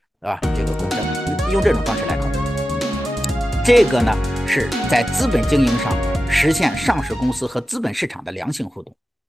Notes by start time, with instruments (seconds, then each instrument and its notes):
0.42 fretless electric bass D#2, analog synth pad D#3 D#4 F#4 A#4, grand piano D#3 D#4 F#4 A#4 F#5, kick, closed hi-hat
0.55 closed hi-hat
0.67 closed hi-hat
0.79 fretless electric bass F#2, closed hi-hat
0.91 analog synth lead F#5, snare, closed hi-hat
1.03 fretless electric bass D#2, closed hi-hat
1.15 closed hi-hat
1.26 fretless electric bass F2, closed hi-hat
1.39 analog synth lead D#5, kick, closed hi-hat
1.50 closed hi-hat
1.62 fretless electric bass D#2, kick, closed hi-hat
1.74 closed hi-hat
1.86 analog synth lead C#5, snare, closed hi-hat
1.98 closed hi-hat
2.09 fretless electric bass C#2, grand piano C#3 C#4 G#4 C#5 F5, analog synth pad C#3 G#3 C#4 G#4, kick, closed hi-hat
2.22 closed hi-hat
2.34 fretless electric bass C#2, analog synth lead C#5, closed hi-hat
2.46 closed hi-hat
2.57 closed hi-hat
2.69 fretless electric bass D#2, closed hi-hat
2.81 snare, closed hi-hat
2.93 fretless electric bass C#2, closed hi-hat
3.05 analog synth lead D#5, closed hi-hat
3.17 fretless electric bass C2, closed hi-hat
3.29 analog synth lead F5, kick, closed hi-hat
3.41 closed hi-hat
3.52 fretless electric bass G#1, kick, closed hi-hat
3.65 closed hi-hat
3.76 snare, closed hi-hat
3.88 closed hi-hat
3.99 fretless electric bass F#1, analog synth pad F#3 C#4 A#4, grand piano C#4 F#4 A#4 F#5, kick, closed hi-hat
4.12 closed hi-hat
4.24 closed hi-hat
4.36 closed hi-hat
4.48 closed hi-hat
4.60 fretless electric bass F#1, closed hi-hat
4.72 analog synth lead F#5, snare, closed hi-hat
4.84 fretless electric bass A#1, closed hi-hat
4.96 closed hi-hat
5.07 fretless electric bass F#1, closed hi-hat
5.20 analog synth lead D#5, kick, closed hi-hat
5.31 closed hi-hat
5.43 fretless electric bass G#1, kick, closed hi-hat
5.55 closed hi-hat
5.67 analog synth lead C#5, snare, closed hi-hat
5.79 closed hi-hat
5.89 fretless electric bass F1, grand piano C#4 F#4 A#4 F5, kick, closed hi-hat
6.03 closed hi-hat
6.15 fretless electric bass F#1, analog synth lead F5, kick, closed hi-hat
6.27 closed hi-hat
6.38 closed hi-hat
6.50 fretless electric bass F1, closed hi-hat
6.62 snare, closed hi-hat
6.74 fretless electric bass F1, closed hi-hat
6.86 analog synth lead G#5, kick, closed hi-hat
6.98 fretless electric bass F#1, closed hi-hat
7.10 analog synth lead A#5, kick, snare, closed hi-hat
7.22 snare, closed hi-hat
7.34 fretless electric bass F1, closed hi-hat
7.46 snare, closed hi-hat
7.58 snare, closed hi-hat
7.69 closed hi-hat
7.81 fretless electric bass F1, snare, open hi-hat
7.93 snare, closed hi-hat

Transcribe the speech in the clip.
对吧？这个公正，嗯，用这种方式来考虑。这个呢，是在资本经营上实现上市公司和资本市场的良性互动。